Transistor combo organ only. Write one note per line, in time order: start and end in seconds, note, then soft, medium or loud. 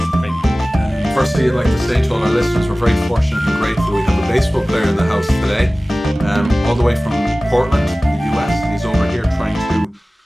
0.44 0.65 C4 medium
0.44 0.65 E4 medium
0.44 0.65 A4 medium
1.04 1.26 D4 medium
1.04 1.26 G4 medium
1.04 1.26 A#4 medium
1.65 1.86 D4 medium
1.65 1.86 G4 medium
1.65 1.87 A#4 medium
2.25 2.47 D4 medium
2.25 2.47 F4 medium
2.25 2.47 A4 medium
2.86 3.07 D4 medium
2.86 3.08 F4 medium
2.86 3.08 A4 loud
3.46 3.68 D4 medium
3.46 3.68 F4 medium
3.46 3.68 A4 medium
4.07 4.29 D4 medium
4.07 4.29 F4 medium
4.07 4.29 C5 medium
4.68 4.90 C4 medium
4.68 4.90 E4 medium
4.68 4.90 A4 medium
5.28 5.50 C4 medium
5.28 5.50 E4 medium
5.28 5.51 A4 medium
5.89 6.11 D4 medium
5.89 6.11 G4 medium
5.89 6.11 A#4 medium
6.49 6.71 D4 loud
6.49 6.72 G4 medium
6.49 6.72 C5 loud
7.10 7.32 D4 medium
7.10 7.33 F4 medium
7.10 7.33 A4 medium
7.72 7.93 D4 medium
7.72 7.94 F4 medium
7.72 7.94 A4 medium
8.32 8.54 D4 medium
8.32 8.54 F4 medium
8.32 8.54 A4 medium
8.94 9.15 D4 medium
8.94 9.15 F4 medium
8.94 9.15 A4 medium
9.55 9.76 C4 medium
9.55 9.76 E4 medium
9.55 9.76 A4 medium